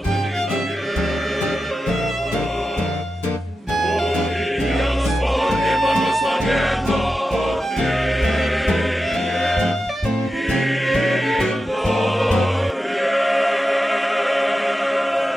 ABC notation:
X:1
M:4/4
L:1/8
Q:"Swing" 1/4=132
K:Am
V:1 name="Violin"
g f e d4 c | e2 f4 z2 | ^g f2 z e2 g a- | a6 z2 |
z g f ^d e G B e | f3 d c E G c | ^c A ^F ^G A _B =B c |]
V:2 name="Steel-string acoustic guitar"
[C,F,CDG] z [C,F,CDG] z [C,F,CDG] z [C,F,CDG] z | [D,F,_B,DA] z [D,F,B,DA] z [D,F,B,DA] z [D,F,B,DA] z | [E,B,D^G] z [E,B,DG] z [E,B,DG] z [E,B,DG] z | [E,G,CEA] z [E,G,CEA] z [E,G,CEA] z [E,G,CEA] z |
[E,G,CEA] z [E,G,CEA] z [E,G,CEA] z [E,G,CEA] z | [F,CEA] z [F,CEA] z [F,CEA] z [F,CEA] z | [B,,^F,A,^D^F] z [B,,F,A,DF] z [B,,F,A,DF] z [B,,F,A,DF] z |]
V:3 name="Steel-string acoustic guitar"
[C,F,CDG] z [C,F,CDG] z [C,F,CDG] z [C,F,CDG] z | [D,F,_B,DA] z [D,F,B,DA] z [D,F,B,DA] z [D,F,B,DA] z | [E,B,D^GB] z [E,B,DGB] z [E,B,DGB] z [E,B,DGB] z | [E,G,CEA] z [E,G,CEA] z [E,G,CEA] z [E,G,CEA] z |
[E,G,CEA] z [E,G,CEA] z [E,G,CEA] z [E,G,CEA] z | [F,A,CEA] z [F,A,CEA] z [F,A,CEA] z [F,A,CEA] z | [B,,^F,A,^D^FB] z [B,,F,A,DFB] z [B,,F,A,DFB] z [B,,F,A,DFB] z |]
V:4 name="Upright bass" clef=bass
G,,4 D,,4 | _B,,,4 F,,4 | E,,4 B,,,4 | A,,,4 E,,,4 |
A,,, z C,,2 D,,2 E,,2 | F,,2 G,, z A,, z C,2 | B,,2 A,, z ^G,,2 ^F,,2 |]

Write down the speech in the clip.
отныне и до века. Господне благословено отныне и